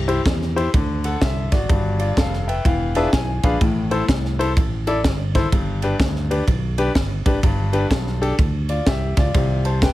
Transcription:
Already playing: fingered electric bass C2, grand piano C3
0.08 grand piano E4 G4 C5, ride
0.25 fingered electric bass E2, kick, snare, ride
0.42 snare
0.56 grand piano E4 G4 C5, ride
0.74 fingered electric bass D2, grand piano D3, kick, ride
1.04 grand piano A4 F#5, ride
1.21 fingered electric bass C2, grand piano E5, kick, snare, ride
1.52 fingered electric bass G#1, grand piano F#4 D5, kick, snare, ride
1.69 fingered electric bass G1, grand piano G2, kick, ride
2.00 grand piano F4 D5, ride
2.17 fingered electric bass F1, grand piano A4 F5, kick, snare, ride
2.33 snare
2.48 grand piano B4 E5 G5, ride
2.65 fingered electric bass E1, grand piano E3 F5, kick, ride
2.95 grand piano D4 F4 G#4 B4 E5 A5, ride
3.13 fingered electric bass B1, grand piano G#5, kick, snare, ride
3.43 fingered electric bass A#1, grand piano D4 F4 G#4 B4 F5 B5, kick, ride
3.61 fingered electric bass A1, grand piano A2, kick, ride
3.91 grand piano E4 A4 C5, ride
4.08 fingered electric bass C2, kick, snare, ride
4.25 snare
4.39 grand piano E4 A4 C5, ride
4.57 fingered electric bass A1, kick, ride
4.87 grand piano E4 A4 D5, ride
5.04 fingered electric bass G1, kick, snare, ride
5.35 grand piano E4 A4 C5, kick, snare, ride
5.52 fingered electric bass G1, grand piano G2, kick, ride
5.82 grand piano D4 G4 B4, ride
6.00 fingered electric bass D2, kick, snare, ride
6.16 snare
6.31 grand piano D4 G4 B4, ride
6.48 fingered electric bass B1, kick, ride
6.78 grand piano D4 G4 B4, ride
6.95 fingered electric bass G1, kick, snare, ride
7.26 fingered electric bass G#1, grand piano D4 G4 B4, kick, ride
7.43 fingered electric bass G1, grand piano G2, kick, ride
7.73 grand piano D4 G4 B4, ride
7.91 fingered electric bass B1, kick, snare, ride
8.07 snare
8.21 grand piano D4 G4 A4, ride
8.38 fingered electric bass D2, kick, ride
8.69 grand piano F4 D5, ride
8.86 fingered electric bass C2, grand piano G4 E5, kick, snare, ride
9.17 fingered electric bass C#2, grand piano F4 D5, kick, snare, ride
9.34 fingered electric bass C2, grand piano C3, kick, ride
9.65 grand piano C5 A5, ride
9.82 grand piano B4 G5, kick, snare, ride

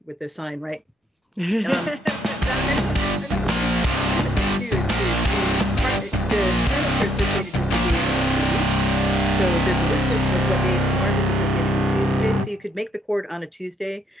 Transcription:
1.72 snare
2.07 snare
2.25 snare
2.42 picked electric bass C1, distorted electric guitar C2 G2 C3, kick, open hi-hat
2.77 picked electric bass C1, distorted electric guitar C2 G2, snare, open hi-hat
2.95 picked electric bass G1, distorted electric guitar G2 D3 G3, kick
3.05 snare
3.13 open hi-hat
3.30 picked electric bass C1, distorted electric guitar C2 G2
3.47 picked electric bass A#1, distorted electric guitar A#2 F3 A#3, snare, open hi-hat
3.83 picked electric bass C1, distorted electric guitar C2 G2 C3, kick, open hi-hat
4.19 picked electric bass C1, distorted electric guitar C2 G2, snare, open hi-hat
4.37 picked electric bass G1, distorted electric guitar G2 D3 G3, kick
4.55 open hi-hat
4.71 picked electric bass C1, distorted electric guitar C2 G2
4.89 picked electric bass A#1, distorted electric guitar A#2 F3 A#3, snare, open hi-hat
5.25 picked electric bass C1, distorted electric guitar C2 G2 C3, kick, open hi-hat
5.60 picked electric bass C1, distorted electric guitar C2 G2, snare, open hi-hat
5.77 picked electric bass G1, distorted electric guitar G2 D3 G3, kick
5.88 snare
5.96 open hi-hat
6.13 picked electric bass C1, distorted electric guitar C2 G2
6.29 picked electric bass A#1, distorted electric guitar A#2 F3 A#3, snare
6.64 picked electric bass C1, distorted electric guitar C2 G2 C3, kick, open hi-hat
7.01 picked electric bass C1, distorted electric guitar C2 G2, snare, open hi-hat
7.19 picked electric bass G1, distorted electric guitar G2 D3 G3, kick
7.37 open hi-hat
7.54 picked electric bass C1, distorted electric guitar C2 G2
7.71 picked electric bass A#1, distorted electric guitar A#2 F3 A#3, snare
7.89 picked electric bass C1, distorted electric guitar C2 G2 C3, kick, crash

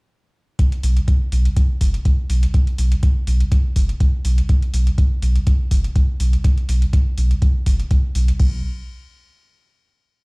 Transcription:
0.59 kick, closed hi-hat
0.72 closed hi-hat
0.83 sub bass B1, open hi-hat
0.97 closed hi-hat
1.08 kick, closed hi-hat
1.32 sub bass B1, open hi-hat
1.45 closed hi-hat
1.57 kick, closed hi-hat
1.81 sub bass F#1, kick, open hi-hat
1.94 closed hi-hat
2.05 kick, closed hi-hat
2.30 sub bass B1, open hi-hat
2.43 closed hi-hat
2.54 kick, closed hi-hat
2.67 closed hi-hat
2.78 sub bass B1, open hi-hat
2.92 closed hi-hat
3.03 kick, closed hi-hat
3.27 sub bass B1, open hi-hat
3.40 closed hi-hat
3.52 kick, closed hi-hat
3.76 sub bass F#1, kick, open hi-hat
3.89 closed hi-hat
4.00 kick, closed hi-hat
4.25 sub bass B1, open hi-hat
4.38 closed hi-hat
4.49 kick, closed hi-hat
4.62 closed hi-hat
4.74 sub bass B1, open hi-hat
4.87 closed hi-hat
4.98 kick, closed hi-hat
5.22 sub bass B1, open hi-hat
5.36 closed hi-hat
5.47 kick, closed hi-hat
5.71 sub bass F#1, kick, open hi-hat
5.84 closed hi-hat
5.96 kick, closed hi-hat
6.20 sub bass B1, open hi-hat
6.33 closed hi-hat
6.44 kick, closed hi-hat
6.58 closed hi-hat
6.69 sub bass B1, open hi-hat
6.82 closed hi-hat
6.93 kick, closed hi-hat
7.18 sub bass B1, open hi-hat
7.31 closed hi-hat
7.42 kick, closed hi-hat
7.66 sub bass F#1, kick, open hi-hat
7.80 closed hi-hat
7.91 kick, closed hi-hat
8.15 sub bass B1, open hi-hat
8.28 closed hi-hat
8.40 sub bass B1, kick, crash

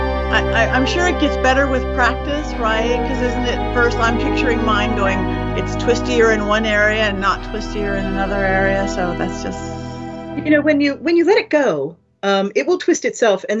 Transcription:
Already playing: double bass section C2, sub bass C2, viola section C4 D5, cello section G4, synth texture G4 C5 D5, violin section D5 G5 A5 A#5, grand piano A5 A6 C7
0.81 cello section A4
1.11 cello section G4, grand piano D5 D6
2.32 double bass section G#1, sub bass G#1, synth texture B3 D#4 F#4, viola section B3 D#4, violin section F#5 G#5
2.63 cello section A#4
3.53 cello section G#4
4.75 cello section F#4
5.06 grand piano A#5 A#6
5.36 cello section D#4
7.17 sub bass E1, double bass section E1, viola section B3 E4, cello section E4, synth texture G4 B4 E5, violin section E5 G5 E6 G6
8.39 violin section B6

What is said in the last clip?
I, am sure it gets better with practice, right? Because isn't it first? I'm picturing mine going, it's twistier in one area and not twistier in another area. So that's just. You know, when you when you let it go, um, it will twist itself, and